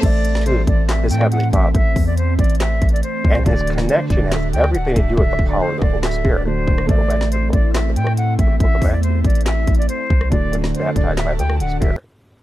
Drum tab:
CC |x-----------------------------------------------------------------------------------------------|------------------------------------------------------------------------------------------------|------------------------------------------------------------------------------------------------|------------------------------------------------------------------------------------------------|
HH |x-----------x-----------x-----------x-----------x-----------x-----------x-----------x-----------|x-----------o-----------x-----------x--x--x--x--x-----------x---x---x---x-----------------------|x-----------x-----------x-----------x-----------x-----------x-----------x-----------x-----------|------------------------------------------------------------------------------------------------|
CP |------------------------------------------------x-----------------------------------------------|------------------------------------------------x-----------------------------------------------|------------------------------------------------x-----------------------------------------------|------------------------------------------------x-----------------------------------------------|
SD |------------------o-----------------------------o-----------------r-----------------------------|------------------------------------------------o-----------------------------------------r-----|------------------o-----------------------------o-----------------r-----------------------------|------------------------------------r-----------o-----------------------------------------r-----|
BD |o-----------------------------------o-----------------------------------------------o-----------|o-----------o-----------------------o-----------------------o-----------------------o-----------|o-----------------------------------o-----------------------------------------------o-----------|o-----------o-----------------------o-----------------------o-----------------------o-----------|

CC |------------------------------------------------------------------------------------------------|------------------------------------------------------------------------------------------------|------------------------------------------------------------------------------------------------|
HH |x-----------x-----------x-----------x-----------x-----------x-----------x-----------x-----------|x-----------o-----------x-----------x--x--x--x--x-----------x---x---x---x-----------------------|x-----------x-----------x-----------x-----------x-----------x-----------x-----------x-----------|
CP |------------------------------------------------x-----------------------------------------------|------------------------------------------------x-----------------------------------------------|------------------------------------------------x-----------------------------------------------|
SD |------------------o-----------------------------o-----------------r-----------------------------|------------------------------------------------o-----------------------------------------r-----|------------------o-----------------------------o-----------------r-----------------------------|
BD |o-----------------------------------o-----------------------------------------------o-----------|o-----------o-----------------------o-----------------------o-----------------------o-----------|o-----------------------------------o-----------------------------------------------o-----------|